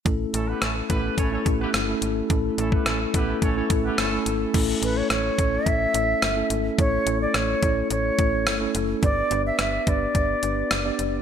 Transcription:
<<
  \new Staff \with { instrumentName = "Bansuri" } { \time 4/4 \key a \mixolydian \tempo 4 = 107 r1 | r1 | r8 b'16 cis''16 cis''4 e''4. r8 | cis''8. d''16 cis''4 cis''4. r8 |
d''8. e''16 e''8 d''2 r8 | }
  \new Staff \with { instrumentName = "Horn section" } { \time 4/4 \key a \mixolydian r8 <a cis' e' a'>16 <b e' g' b'>16 <a cis' e' a'>16 r16 <b e' g' b'>8 <cis' e' a' cis''>16 <cis' e' a' cis''>16 r16 <b e' g' b'>16 r4 | r8 <a cis' e' a'>16 <b e' g' b'>16 <a cis' e' a'>16 r16 <b e' g' b'>8 <cis' e' a' cis''>16 <cis' e' a' cis''>16 r16 <b e' g' b'>16 <a cis' e' a'>8 r8 | r1 | r1 |
r1 | }
  \new Staff \with { instrumentName = "Tine electric piano" } { \time 4/4 \key a \mixolydian <a cis' e' a'>4 r8 <a cis' e' a'>8 r16 <a cis' e' a'>16 <a cis' e' g'>8 r16 <a cis' e' a'>8 r16 | <a cis' e' a'>4 r8 <a cis' e' a'>8 r16 <a cis' e' a'>16 <a cis' e' a'>8 r16 <a cis' e' a'>8 r16 | <a cis' e' a'>16 r16 <a cis' e' a'>8 r8 <a cis' e' a'>8 r8 <a cis' e' a'>8 r16 <a cis' e' a'>8 r16 | <a cis' e' a'>16 r16 <a cis' e' a'>8 r8 <a cis' e' a'>8 r8 <a cis' e' a'>8 r16 <a cis' e' a'>8 r16 |
<b d' g' b'>16 r16 <b d' g' b'>8 r8 <b d' g' b'>8 r8 <b d' g' b'>8 r16 <b d' g' d''>8 r16 | }
  \new Staff \with { instrumentName = "FM bass" } { \clef bass \time 4/4 \key a \mixolydian a,,8 a,,8 a,,8 a,,8 a,,8 a,,8 g,,8 gis,,8 | a,,8 a,,8 a,,8 a,,8 a,,8 a,,8 g,,8 gis,,8 | a,,8 a,,8 a,,8 a,,8 a,,8 a,,8 g,,8 gis,,8 | a,,8 a,,8 a,,8 a,,8 a,,8 a,,8 g,,8 fis,,8 |
g,,8 g,,8 g,,8 g,,8 g,,8 g,,8 fis,,8 fis,,8 | }
  \new DrumStaff \with { instrumentName = "Drums" } \drummode { \time 4/4 <hh bd>8 hh8 <hh ss>8 <hh bd>8 <hh bd>8 <hh bd>8 <hh ss>8 hh8 | <hh bd>8 hh16 bd16 <hh ss>8 <hh bd>8 <hh bd>8 <hh bd>8 <hh ss>8 hh8 | <cymc hh bd>8 hh8 <hh ss>8 <hh bd>8 <hh bd>8 hh8 <hh ss>8 hh8 | <hh bd>8 hh8 <hh ss>8 <hh bd>8 hh8 <hh bd>8 <hh ss>8 hh8 |
<hh bd>8 hh8 <hh ss>8 <hh bd>8 <hh bd>8 hh8 <hh ss>8 hh8 | }
>>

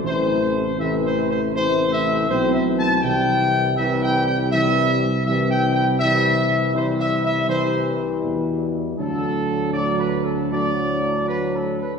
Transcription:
<<
  \new Staff \with { instrumentName = "Trumpet section" } { \time 4/4 \key c \lydian \tempo 4 = 80 c''4 \tuplet 3/2 { e''8 c''8 c''8 } c''8 e''8 \tuplet 3/2 { c''8 e''8 a''8 } | g''4 \tuplet 3/2 { e''8 g''8 g''8 } e''4 \tuplet 3/2 { e''8 g''8 g''8 } | e''4 \tuplet 3/2 { c''8 e''8 e''8 } c''8 r4. | a'4 \tuplet 3/2 { d''8 b'8 a'8 } d''4 \tuplet 3/2 { b'8 a'8 b'8 } | }
  \new Staff \with { instrumentName = "French horn section" } { \time 4/4 \key c \lydian <a e'>4 <a e'>4 <a e'>4 <a e'>4 | <g e'>4 <g e'>4 <g e'>4 <g e'>4 | <g e'>4 <g e'>4 <g e'>2 | <fis d'>4 <fis d'>4 <fis d'>2 | }
  \new Staff \with { instrumentName = "Trombone section" } { \clef bass \time 4/4 \key c \lydian << { e4 e4 e4 e4 | e4 e4 e4 e4 | e4 e4 e2 | fis4 fis4 fis2 | } \\ { c4 c4 c4 c'4 | c4 c4 c4 c4 | c4 c4 c4 b,4 | a,4 a,4 a,2 | } >> }
  \new Staff \with { instrumentName = "Tuba" } { \clef bass \time 4/4 \key c \lydian a,,2. b,,4 | c,1~ | c,2~ c,8 r8 e,4 | d,1 | }
>>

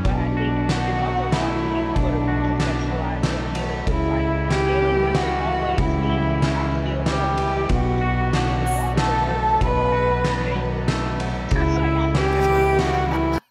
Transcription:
<<
  \new Staff \with { instrumentName = "Cello" } { \time 3/4 \key b \minor \tempo 4 = 94 d'4 fis'4 e'4 | d'4. r4. | e'4 g'4 fis'4 | e'4. r8 g'4 |
fis'4 fis'4 a'4 | b'4. r4. | e'4 g'4 fis'8 e'8 | }
  \new Staff \with { instrumentName = "Clean electric guitar" } { \clef bass \time 3/4 \key b \minor b,8 fis'8 d'8 fis8 a8 fis8 | b,8 fis'8 d'8 fis8 a8 fis8 | cis8 e'8 cis'8 e8 g8 e8 | cis8 e'8 cis'8 e8 g8 e8 |
b,8 fis'8 d'8 fis8 a8 fis8 | b,8 fis'8 d'8 fis8 a8 fis8 | cis8 e'8 cis'8 e8 g8 e8 | }
  \new Staff \with { instrumentName = "Fingered electric bass" } { \clef bass \time 3/4 \key b \minor b,,2. | b,,2. | cis,2. | cis,2. |
b,,2. | b,,2. | cis,2. | }
  \new DrumStaff \with { instrumentName = "Drums" } \drummode { \time 3/4 <bd cymr>4 <cymr sn>4 <cymr sn>4 | <bd cymr>4 <cymr sn>4 <cymr sn>8 cymr8 | <bd cymr>4 <cymr sn>4 <cymr sn>4 | <bd cymr>4 <cymr sn>4 <cymr sn>8 cymr8 |
<bd cymr>4 <cymr sn>4 <cymr sn>4 | <bd cymr>4 <cymr sn>4 <cymr sn>8 cymr8 | <bd cymr>4 <cymr sn>4 <cymr sn>4 | }
>>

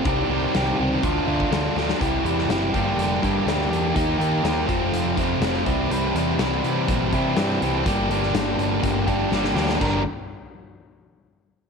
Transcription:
<<
  \new Staff \with { instrumentName = "Distorted electric guitar" } { \time 4/4 \key d \phrygian \tempo 4 = 123 <c ees g c' g'>8 <c ees g c' g'>8 <c ees g c' g'>8 <c ees g c' g'>8 <d a d' f'>8 <d a d' f'>8 <d a d' f'>8 <d a d' f'>8 | \key g \dorian <c e g e' g'>8 <g e' g'>8 <c e g e' g'>8 <g, d g bes d' g'>4 <g bes d' g'>8 <g bes d' g'>8 <g bes d' g'>8 | <ees bes ees' g'>8 <bes ees' g'>8 <ees bes ees' g'>8 <f, c f a c' f'>4 <f a c' f'>8 <f a c' f'>8 <c e g c' e'>8 | <c e g c' e'>8 <g c' e'>8 <c e g c' e'>4. <g c' e'>8 <e g c' e'>8 <g c' e'>8 |
<g, d g bes d' g'>8 <g bes d' g'>8 <g, d g bes d' g'>4. <g bes d' g'>8 <g bes d' g'>8 <g bes d' g'>8 | <g, d g bes d' bes'>8 r2. r8 | }
  \new Staff \with { instrumentName = "Picked electric bass" } { \clef bass \time 4/4 \key d \phrygian c,8 c,8 c,8 cis,8 d,8 d,8 d,8 d,8 | \key g \dorian c,8 e,8 fis,,8 g,,8 f,,8 g,8 d,8 e,8 | ees,8 ees,8 ees,8 f,,8 f,,4 f,,8 c,8 | c,8 e,8 c,8 c8 bes,,8 c8 g,8 c,8 |
g,,8 g,,8 g,,8 g,,8 g,,4 g,,8 d,8 | g,,8 r2. r8 | }
  \new DrumStaff \with { instrumentName = "Drums" } \drummode { \time 4/4 <hh bd>4 <hh sn>4 <hh bd>8. bd16 <hh sn>8 sn16 sn16 | <hh bd>8 hh16 sn16 <hh sn>8 <hh bd>8 hh8 <hh bd>8 <hh sn>16 sn16 hh8 | <hh bd>8 hh8 <hh sn>8 <hh bd>8 hh8 <hh bd>8 <hh sn>16 sn16 <hh bd>8 | hh8 hh8 <hh sn>8 hh8 <hh bd>8 <hh bd>8 <hh sn>16 sn16 hh8 |
<hh bd>8 hh16 sn16 <hh sn>8 hh8 <hh bd>8 <hh bd>8 sn16 sn16 sn16 sn16 | <cymc bd>4 r4 r4 r4 | }
>>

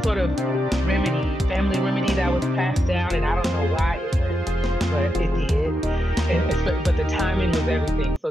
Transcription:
<<
  \new Staff \with { instrumentName = "Analog synth pad" } { \time 4/4 \key c \minor \tempo 4 = 88 <c' d' ees' g' d''>1 | <f' aes' c''>1 | <ees' g' bes'>1 | }
  \new Staff \with { instrumentName = "Clean electric guitar" } { \time 4/4 \key c \minor r16 c'16 c''16 g'16 r16 c''16 c'16 c'16 r16 c'16 c''16 g'16 r16 c''16 c'16 c'16 | r16 f'16 f''16 c''16 r16 f''16 f'16 f'16 r16 f'16 aes'16 c''16 r16 f'16 aes'16 f'16 | r16 ees'16 ees''16 bes'16 r16 ees''16 ees'16 ees'16 r16 ees'16 ees''16 bes'16 r16 ees''16 ees'16 ees'16 | }
  \new Staff \with { instrumentName = "Synth arpeggio sound" } { \time 4/4 \key c \minor c'16 d'16 ees'16 g'16 c'16 r16 d'16 ees'16 g'16 ees'16 d'16 r16 c'16 d'16 ees'16 g'16 | c'16 r16 f'16 aes'16 c''16 aes'16 f'16 r16 c'16 f'16 aes'16 c''16 c'16 r16 f'16 aes'16 | bes'16 g'16 ees'16 r16 bes16 ees'16 g'16 bes'16 bes16 r16 ees'16 g'16 bes'16 g'16 ees'16 r16 | }
  \new Staff \with { instrumentName = "Analog synth bass" } { \clef bass \time 4/4 \key c \minor c,8 c8 c,8 c8 c,8 c8 c,8 c8 | f,8 f,,8 f,8 f,,8 f,8 f,,8 f,8 f,,8 | ees,8 ees,,8 ees,8 ees,,8 ees,8 ees,,8 ees,8 ees,,8 | }
  \new DrumStaff \with { instrumentName = "Drums" } \drummode { \time 4/4 <hh bd>8 hh8 <hh sn>8 hh16 bd16 <hh bd>8 hh8 <hh sn>8 hh8 | <hh bd>8 hh8 <hh sn>8 <hh bd>8 <hh bd>8 hh16 sn16 <hh sn>8 hh8 | <hh bd>8 hh8 <hh sn>8 hh16 bd16 <hh bd>8 hh8 <hh sn>8 hh8 | }
>>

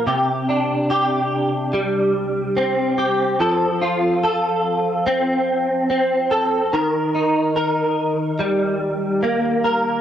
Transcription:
\new Staff \with { instrumentName = "Clean electric guitar" } { \time 4/4 \key f \mixolydian \tempo 4 = 72 <c g'>8 d'8 g'4 g4 c'8 g'8 | <f a'>8 f'8 a'4 c'4 c'8 a'8 | <ees bes'>8 ees'8 bes'4 g4 bes8 bes'8 | }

